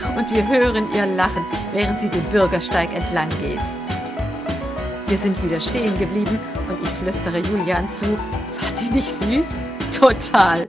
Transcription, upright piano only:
X:1
M:4/4
L:1/16
Q:1/4=203
K:E
V:1 name="Upright piano"
f2 g2 g2 g2 b2 b2 g3 z | b2 b2 g4 f8 | b4 g4 f8 | g4 f4 e4 e2 c2 |
d12 z4 | z16 | z16 | z16 |
z16 |]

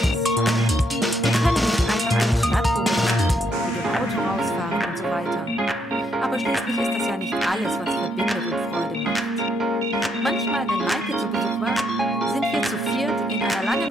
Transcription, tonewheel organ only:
X:1
M:4/4
L:1/16
Q:1/4=138
K:Bbm
V:1 name="Tonewheel organ"
B, z B, F z A, E z D F z A, z F z2 | F z B, A, z2 B, z3 A, D z E z2 | z2 B, F z A, E z D F z A, z F z2 | F z B, A, z2 B, z3 B, A, z B,3- |
B, z B, F z A, E z D F z A, z F z2 | F z B, A, z2 B, z3 B, A, z B,3- | B, z B, F z A, E z D F z A, z F z2 | F z B, A, z2 B, z3 B, A, z B,3 |]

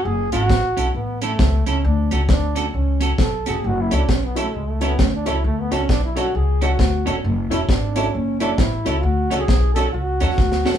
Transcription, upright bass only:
X:1
M:4/4
L:1/8
Q:"Swing" 1/4=134
K:F#m
V:1 name="Upright bass" clef=bass
F,,, G,,, A,,, B,,, A,,,2 C,, C,, | D,, C,, D,,2 C,,2 B,,, E,,, | F,,, C,, B,,,2 C,,2 D,, C,, | D,, C,, B,,,2 C,,2 D,, E,,, |
F,,, E,,, G,,,2 F,,,2 A,,, C,, | D,, C,, B,,,2 C,, E,, D,, E,,, |]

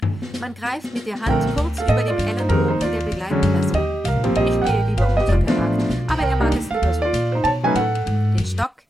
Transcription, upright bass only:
X:1
M:4/4
L:1/8
Q:"Swing" 1/4=194
K:Bb
V:1 name="Upright bass" clef=bass
z8 | B,,,2 D,,2 A,,2 G,,2 | F,,2 E,,2 =E,,2 ^F,,2 | E,,2 (3C,, B,,, G,,, B,,,2 A,,,2 |
G,,,2 F,,, z A,,,2 =B,,,2 | C,,2 D,, z E,,2 B,,2 | =B,,2 A,,2 _A,,2 ^F,,2 |]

